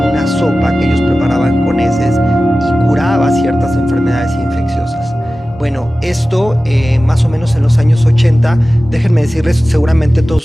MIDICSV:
0, 0, Header, 1, 4, 480
1, 0, Start_track
1, 0, Key_signature, -6, "minor"
1, 0, Tempo, 500000
1, 9975, End_track
2, 0, Start_track
2, 0, Title_t, "Synth texture"
2, 0, Program_c, 0, 99
2, 0, Note_on_c, 0, 77, 76
2, 4011, Note_off_c, 0, 77, 0
2, 9975, End_track
3, 0, Start_track
3, 0, Title_t, "Analog synth pad"
3, 0, Program_c, 1, 89
3, 0, Note_on_c, 1, 54, 72
3, 0, Note_on_c, 1, 61, 76
3, 0, Note_on_c, 1, 63, 76
3, 0, Note_on_c, 1, 65, 71
3, 9975, Note_off_c, 1, 54, 0
3, 9975, Note_off_c, 1, 61, 0
3, 9975, Note_off_c, 1, 63, 0
3, 9975, Note_off_c, 1, 65, 0
3, 9975, End_track
4, 0, Start_track
4, 0, Title_t, "Synth drone"
4, 0, Program_c, 2, 95
4, 0, Note_on_c, 2, 39, 69
4, 0, Note_on_c, 2, 46, 60
4, 3960, Note_off_c, 2, 46, 0
4, 3965, Note_off_c, 2, 39, 0
4, 3971, Note_on_c, 2, 46, 68
4, 3977, Note_on_c, 2, 39, 67
4, 9975, Note_off_c, 2, 39, 0
4, 9975, Note_off_c, 2, 46, 0
4, 9975, End_track
0, 0, End_of_file